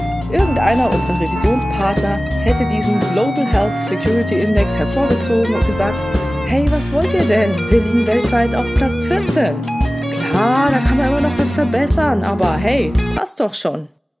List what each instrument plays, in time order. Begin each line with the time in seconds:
Already playing: fingered electric bass A1, clean electric guitar F2 D3, lead electric guitar F5
0.21 clean electric guitar F2 C3, closed hi-hat
0.39 fingered electric bass F1, clean electric guitar F2 C3, horn section A3 D#4 F4 A4, lead electric guitar A5, kick, closed hi-hat
0.73 clean electric guitar F2 C3, snare, closed hi-hat
0.82 horn section A3 D#4 F4 A4
0.91 fingered electric bass C2, clean electric guitar F2 D3, lead electric guitar A5, snare, closed hi-hat
1.26 clean electric guitar F2 C3, closed hi-hat
1.34 horn section A3 D#4 F4 A4
1.43 fingered electric bass C2, clean electric guitar F2 D#3, lead electric guitar G#5, kick, snare, closed hi-hat
1.79 clean electric guitar F2 D#3, lead electric guitar D#5, closed hi-hat
1.96 fingered electric bass C#2, clean electric guitar F2 D3, snare, closed hi-hat
2.30 fingered electric bass C#2, clean electric guitar F2 C3, closed hi-hat
2.48 fingered electric bass D#2, clean electric guitar D#3 A#3, horn section A#3 D#4 F#4 A#4, lead electric guitar F#5, kick, closed hi-hat
2.83 fingered electric bass A#2, clean electric guitar D#3 A#3, snare, closed hi-hat
2.92 horn section A#3 D#4 F#4 A#4
3.01 fingered electric bass C3, clean electric guitar D#3 C4, lead electric guitar F#5, snare, closed hi-hat
3.36 clean electric guitar D#3 A#3, closed hi-hat
3.43 horn section A#3 D#4 F#4 A#4
3.53 fingered electric bass A#2, clean electric guitar D#3 C#4, lead electric guitar F5, kick, snare, closed hi-hat
3.87 clean electric guitar D#3 C#4, lead electric guitar D#5, closed hi-hat
4.05 fingered electric bass F#2, clean electric guitar D#3 C4, snare, closed hi-hat
4.39 clean electric guitar D#3 A#3, closed hi-hat
4.57 fingered electric bass A#1, clean electric guitar A#2 F3, horn section A#3 C#4 F4 A#4, lead electric guitar C#5, kick, closed hi-hat
4.92 clean electric guitar A#2 F3, closed hi-hat
5.01 horn section A#3 C#4 F4 A#4
5.09 fingered electric bass F2, clean electric guitar A#2 G3, snare, closed hi-hat
5.21 lead electric guitar C5
5.44 clean electric guitar A#2 F3, lead electric guitar C5, closed hi-hat
5.53 horn section A#3 C#4 F4 A#4
5.62 fingered electric bass F1, clean electric guitar F2 C3, horn section A3 D#4 F4 A4, kick, closed hi-hat
5.96 clean electric guitar F2 D#3, closed hi-hat
6.14 fingered electric bass C#2, clean electric guitar F2 D3, kick, snare, closed hi-hat
6.48 fingered electric bass D#2, clean electric guitar F2 C3, closed hi-hat
6.66 fingered electric bass A#1, clean electric guitar A#2 F3, kick, crash
7.01 fingered electric bass F2, clean electric guitar A#2 F3, closed hi-hat
7.05 lead electric guitar C#5
7.18 fingered electric bass F#2, clean electric guitar A#2 G3, snare, closed hi-hat
7.53 clean electric guitar A#2 F3, closed hi-hat
7.58 lead electric guitar A#4
7.71 fingered electric bass F2, clean electric guitar A#2 G#3, kick, closed hi-hat
8.06 clean electric guitar A#2 G#3, closed hi-hat
8.12 lead electric guitar G#4
8.23 fingered electric bass C#2, clean electric guitar A#2 G3, snare, closed hi-hat
8.28 lead electric guitar A#4
8.58 clean electric guitar A#2 F3, closed hi-hat
8.76 fingered electric bass D#2, clean electric guitar D#3 A#3, kick, snare, closed hi-hat
9.10 clean electric guitar D#3 A#3, closed hi-hat
9.28 fingered electric bass A#2, clean electric guitar D#3 C4, snare, closed hi-hat
9.63 clean electric guitar D#3 A#3, closed hi-hat
9.68 lead electric guitar G#5
9.81 fingered electric bass A#2, clean electric guitar D#3 C#4, kick, snare, closed hi-hat
9.85 lead electric guitar D#5
10.03 lead electric guitar C#5
10.16 clean electric guitar D#3 C#4, snare, closed hi-hat
10.20 lead electric guitar A#4
10.33 fingered electric bass C3, clean electric guitar D#3 C4, snare, closed hi-hat
10.37 lead electric guitar G#4
10.56 lead electric guitar D#4
10.67 fingered electric bass C#3, clean electric guitar D#3 A#3, closed hi-hat
10.73 lead electric guitar A#3
10.85 fingered electric bass A#1, clean electric guitar A#2 F3, kick, snare, closed hi-hat
11.20 fingered electric bass F2, clean electric guitar A#2 F3, closed hi-hat
11.38 fingered electric bass F#2, clean electric guitar A#2 G3, snare, closed hi-hat
11.72 clean electric guitar A#2 F3, closed hi-hat
11.90 fingered electric bass F2, clean electric guitar A#2 G#3, kick, closed hi-hat
12.25 clean electric guitar A#2 G#3, closed hi-hat
12.42 fingered electric bass C#2, clean electric guitar A#2 G3, snare, closed hi-hat
12.77 clean electric guitar A#2 F3, closed hi-hat
12.95 fingered electric bass A#1, clean electric guitar A#2 F3, lead electric guitar G#4, kick, snare, closed hi-hat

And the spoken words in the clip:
Irgendeiner unserer Revisionspartner hätte diesen Global Health Security Index hervorgezogen und gesagt, hey, was wollt ihr denn? Wir liegen weltweit auf Platz 14. Klar, da kann man immer noch was verbessern, aber hey, passt doch schon.